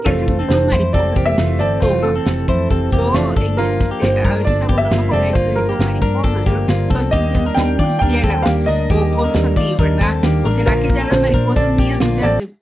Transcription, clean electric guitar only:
\new Staff \with { instrumentName = "Clean electric guitar" } { \time 4/4 \key f \major \tempo 4 = 135 <a f'>8. <c' a'>8. <e' c''>8 <c' a'>8 <bes g'>8 <a f'>8 <c' a'>8 | <a f'>8. <c' a'>8. <e' c''>8 <c' a'>8 <bes g'>8 <a f'>8 <d' a'>8 | <bes f'>8. <bes g'>8. <d' bes'>8 <d' a'>8 <bes g'>8 <bes f'>8 <c' a'>8 | <bes f'>8. <bes g'>8. <d' bes'>8 <d' a'>8 <bes g'>8 <bes f'>8 <c' a'>8 |
<bes g'>8. <d' bes'>8. <f' d''>8 <d' bes'>8 <c' a'>8 <bes g'>8 <d' bes'>8 | <bes g'>8. <d bes'>8. <f' d''>8 <d' bes'>8 <c' a'>8 <bes g'>8 <d' bes'>8 | <bes f'>8. <c' a'>8. <d' bes'>8 <d' a'>8 <bes g'>8 <bes f'>8 <c' a'>8 | }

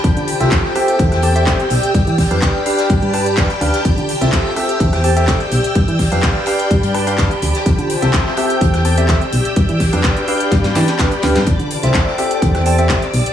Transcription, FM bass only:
\new Staff \with { instrumentName = "FM bass" } { \clef bass \time 4/4 \key g \mixolydian \tempo 4 = 126 f,16 d16 r16 c,16 r4 e,16 e,8. d,16 r16 b,,16 r16 | g,16 e16 r16 f,16 r4 g,16 g,8. f,16 r16 d,16 r16 | f,16 d16 r16 c,16 r4 e,16 e,8. d,16 r16 b,,16 r16 | g,16 e16 r16 f,16 r4 g,16 g,8. f,16 r16 d,16 r16 |
f,16 d16 r16 c,16 r4 e,16 e,8. d,16 r16 b,,16 r16 | g,16 e16 r16 f,16 r4 g,16 g,16 e16 r8. d,16 g,16 | f,16 d16 r16 c,16 r4 e,16 e,8. d,16 r16 b,,16 r16 | }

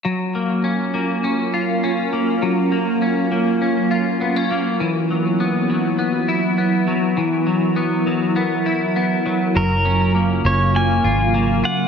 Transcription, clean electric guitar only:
\new Staff \with { instrumentName = "Clean electric guitar" } { \time 4/4 \key fis \major \tempo 4 = 101 fis8 ais8 cis'8 ais8 cis'8 eis'8 cis'8 ais8 | fis8 ais8 cis'8 ais8 cis'8 eis'8 b16 cis'16 ais8 | e8 fis8 b8 fis8 b8 e'8 b8 fis8 | e8 fis8 b8 fis8 b8 e'8 b8 fis8 |
fis8 cis'8 ais8 cis'8 ais8 eis'8 ais8 eis'8 | }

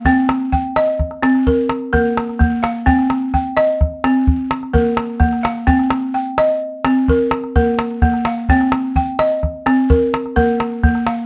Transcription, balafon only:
\new Staff \with { instrumentName = "Balafon" } { \time 12/8 \key c \minor \tempo 4. = 85 << { <f'' g''>4 g''4. r8 bes'4 bes'4. f''8 | g''4 g''4. r4. bes'4. f''8 | g''4 g''4. r8 bes'4 bes'4. f''8 | g''4 g''4. r8 bes'4 bes'4. f''8 | } \\ { c'4 r8 ees''4 c'8 r4 bes4 bes4 | c'4 r8 ees''4 c'8 r4 bes4 bes4 | c'4 r8 ees''4 c'8 r4 bes4 bes4 | c'4 r8 ees''4 c'8 r4 bes4 bes4 | } >> }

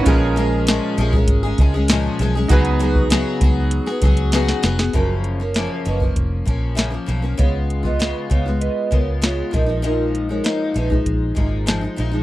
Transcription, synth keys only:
\new Staff \with { instrumentName = "Synth keys" } { \time 4/4 \key fis \major \tempo 4 = 98 << { <dis' b'>16 r2. r8. | r1 | r1 | r1 |
r1 | } \\ { <cis' eis' gis' ais'>1 | <dis' fis' gis' b'>1 | r1 | r1 |
r1 | } >> }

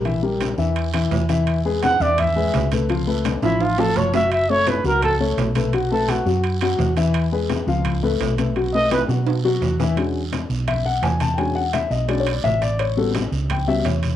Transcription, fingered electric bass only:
\new Staff \with { instrumentName = "Fingered electric bass" } { \clef bass \time 4/4 \key e \mixolydian \tempo 4 = 170 ais,,4. e,4. e,4~ | e,4. e,4. cis,4~ | cis,4. a,,4. fis,,4~ | fis,,4. cis,4. b,,4~ |
b,,4. fis,4. e,4~ | e,4. cis,4. b,,4~ | b,,4. b,4. e,4~ | e,4. b,,4. e,4~ |
e,4. b,,4. a,,4~ | a,,4. cis,4. e,4 | }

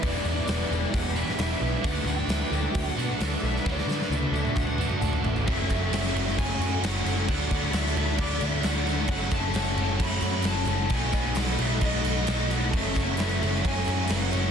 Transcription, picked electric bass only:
\new Staff \with { instrumentName = "Picked electric bass" } { \clef bass \time 4/4 \key d \lydian \tempo 4 = 132 e,,8 e,8 e,,8 e,,8 e,,4 e,,8 b,,8 | d,8 d,8 d,8 d,8 d,8 b,8 d,8 b,,8 | d,8 d8 d,8 d,8 d,4 d,8 a,,8 | \key fis \minor fis,,8 fis,,8 fis,,8 fis,,8 fis,,8 fis,8 fis,,8 fis,,8 |
d,8 d,8 d,8 d,8 d,8 d,8 d,4 | fis,,8 fis,,8 fis,,8 fis,,8 fis,,8 fis,8 fis,,8 fis,,8 | b,,8 b,,8 b,,8 b,,8 b,,8 b,,8 b,,4 | fis,,8 fis,,8 fis,,8 fis,,8 fis,,8 fis,8 fis,,8 fis,,8 | }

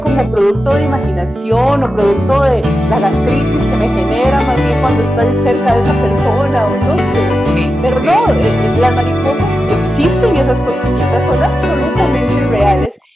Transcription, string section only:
\new Staff \with { instrumentName = "String section" } { \time 4/4 \key d \major \tempo 4 = 93 << { r1 | <e'' d'''>2.~ <e'' d'''>8 <d'' b''>8~ | <d'' b''>2.~ <d'' b''>8 <e'' d'''>8~ | <e'' d'''>2.~ <e'' d'''>8 <d'' b''>8~ |
<d'' b''>1 | } \\ { r1 | fis'2.~ fis'8 g'8~ | g'2.~ g'8 fis'8~ | fis'1~ |
fis'1 | } >> }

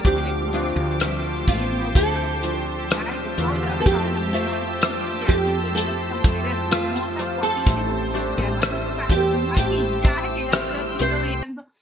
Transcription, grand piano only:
\new Staff \with { instrumentName = "Grand piano" } { \time 4/4 \key d \minor \tempo 4 = 63 << { <f a c' d'>8 <f a c' d'>8 <f a c' e''>8 <f a c' f'>8 <f a c' e'>8 <f a c' d'>8 <f a c' d'>8 <d a c' f'>8 | <f a c' e'>8 <f a c' e''>8 <f a c' d'>8 <f a c' g'>8 <f a c' e'>8 <f a c' e'>8 <f a c' e''>8 <f a c' f'>8 | <g a c' e'>8 <g a c' d'>8 <g a c' e'>8 <g a c' g'>8 <g a c' e'>8 <g a c' e'>8 <g a c' e'>8 <g a c' e'>8 | } \\ { d4. r2 r8 | r1 | a,4. r2 r8 | } >> }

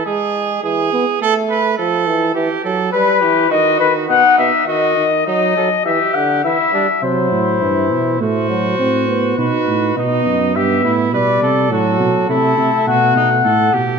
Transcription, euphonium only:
\new Staff \with { instrumentName = "Euphonium" } { \clef bass \time 4/4 \key e \phrygian \tempo 4 = 103 gis4 e8 b8 a4 f8 e8 | e8 fis8 g8 e8 dis8 dis8 b,8 b,8 | dis8 dis8 fis8 fis8 e8 d8 e8 g8 | fis4 e4 a8 fis8 c'8 b8 |
dis'4 b4 b4 g4 | fis4 a2~ a8 r8 | }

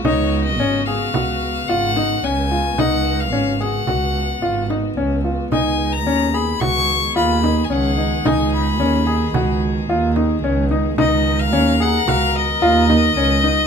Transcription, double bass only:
\new Staff \with { instrumentName = "Double bass" } { \clef bass \time 5/4 \key des \mixolydian \tempo 4 = 110 des,4 aes,,4 des,4 aes,,4 des,4 | des,4 aes,,4 des,4 aes,,4 des,4 | des,4 ees,4 des,4 ees,4 des,4 | des,4 ees,4 des,4 ees,4 des,4 |
des,4 ees,4 des,4 ees,4 des,4 | }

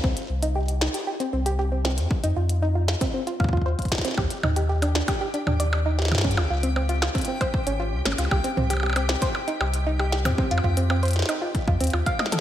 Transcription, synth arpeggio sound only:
\new Staff \with { instrumentName = "Synth arpeggio sound" } { \time 4/4 \key c \minor \tempo 4 = 116 c'16 r8 ees'16 g'16 r16 ees'16 g'16 g'16 c'16 c'16 g'16 g'16 c'16 c'16 r16 | r16 ees'16 f'16 r16 ees'16 f'16 f'16 c'16 c'16 f'16 f''16 f'16 c''16 r8 c'16 | g'16 r16 ees'16 g'16 g'16 d'16 d'16 g'16 g'16 d'16 d'16 d''16 r16 ees'16 g'16 r16 | des'16 f'16 f'16 c'16 c'16 f'16 f'16 c'16 c'16 c''16 r16 des'16 f'16 r16 des'16 f'16 |
g'16 c'16 c'16 g'16 g'16 c'16 c'16 c''16 r16 ees'16 g'16 r16 ees'16 g'16 g'16 c'16 | c'16 f'16 f'16 c'16 c'16 c''16 r16 ees'16 f'16 r16 f'16 c'16 f'16 f''16 ees''16 a'16 | }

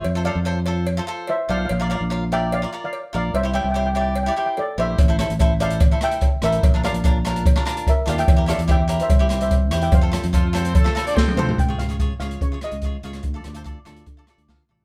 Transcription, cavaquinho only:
\new Staff \with { instrumentName = "Cavaquinho" } { \time 4/4 \key f \major \tempo 4 = 146 r16 <f' a' c''>16 <f' a' c''>16 r16 <f' a' c''>16 r16 <f' a' c''>8 r16 <f' a' c''>16 <f' a' c''>8 r8 <f' a' c''>8 | r16 <f' bes' d''>16 <f' bes' d''>16 r16 <f' bes' f''>16 r16 <f' bes' d''>8 r16 <f' bes' d''>16 <f' bes' d''>8 r8 <f' bes' d''>8 | r16 <e' g' c''>16 <e' g' c''>16 r16 <e' g' c''>16 r16 <e' g' d''>8 r16 <e' g' d''>16 <e' g' c''>8 r8 <e' g' c''>8 | r16 <e' a' c''>16 <e' a' c''>16 r16 <e' a' c''>16 r16 <e' a' c''>8 r16 <e' a' c''>16 <e' a' c''>8 r8 <e' a' c''>8 |
r16 <d' f' bes'>16 <d' f' bes'>16 r16 <d' f' bes'>16 r16 <d' f' bes'>8 r16 <d' f' bes'>16 <d' f' bes'>8 r8 <d' f' g'>8 | r16 <e' g' bes'>16 <e' g' a'>16 r16 <e' g' c''>16 r16 <e' g' bes'>8 r16 <e' g' c''>16 <e' g' c''>8 r8 <e' g' c''>8 | r16 <f' a' c''>16 <f' a' c''>16 r16 <f' a' c''>16 r16 <f' a' c''>8 r16 <f' a' c''>16 <f' a' c''>8 r8 <f' a' c''>8 | r16 <f' aes' des''>16 r16 <f' aes' des''>16 <f' aes' des''>16 r16 <f' aes' des''>8 r16 <f' aes' des''>16 <f' aes' des''>16 r16 <f' aes' des''>16 r16 <f' aes' des''>8 |
r16 <f' a' d''>16 r16 <f' a' c''>16 <f' a' d''>16 r16 <f' a' d''>8 r16 <f' a' d''>16 <f' a' d''>16 r16 <f' a' f''>16 r16 <f' a' d''>8 | }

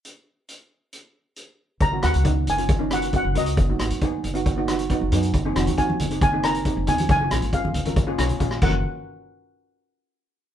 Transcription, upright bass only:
\new Staff \with { instrumentName = "Upright bass" } { \clef bass \time 4/4 \key fis \major \tempo 4 = 136 r1 | fis,,8 dis,16 cis,8. fis,,4.~ fis,,16 fis,,16 cis,8 | fis,,8 gis,,16 fis,8. fis,,4.~ fis,,16 fis,,16 fis,8 | fis,,8 eis,,16 dis,8. fis,,4.~ fis,,16 fis,,16 dis,8 |
fis,,8 ais,,16 gis,,8. fis,,4 b,,8 ais,,8 fis,,8 | r1 | }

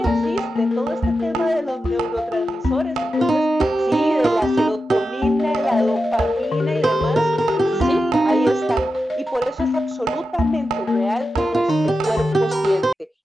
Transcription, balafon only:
\new Staff \with { instrumentName = "Balafon" } { \time 4/4 \key c \dorian \tempo 4 = 93 << { d''16 bes'16 g''8 bes'16 c''8 bes'8. g''8. f''8. | r8 f''16 c''8. r16 c''8 bes''8. ees''8. r16 | r16 ees''32 d''32 ees''32 f''32 d''32 c''32 ees''32 f''32 ees''32 f''32 d''32 bes'32 c''32 d''32 bes'32 g'32 a'32 bes'32 a'32 g'32 a'32 bes'32 a'32 g'32 a'32 bes'16 f'32 a'32 g'32~ | g'32 r16. f''16 c''8 ees''8 c''8 bes''8. ees''8. r16 |
r8 ees''16 bes'8 d''8 bes'8 d''8. g'8. r16 | } \\ { bes8 r16 bes8 r16 bes8 f'8 r16 f'8 r16 f'8 | c'8 r16 c'8 r16 c''8 ees''8 r16 c'8 r16 ees''8 | bes8 r16 bes8 r16 bes'8 ees8 r16 ees8 r16 g'8 | c'8 r16 c'8 r16 c''8 ees''8 r16 c'8 r16 ees''8 |
bes8 r16 bes8 r16 bes'8 ees8 r16 ees8 r16 g'8 | } >> }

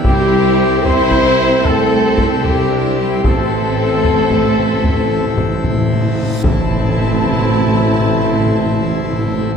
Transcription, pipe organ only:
\new Staff \with { instrumentName = "Pipe organ" } { \time 12/8 \key a \minor \tempo 4. = 75 << { <e' g' e''>1. | <e' e''>1. | <e' e''>1. | } \\ { c'1.~ | c'1. | c'1. | } >> }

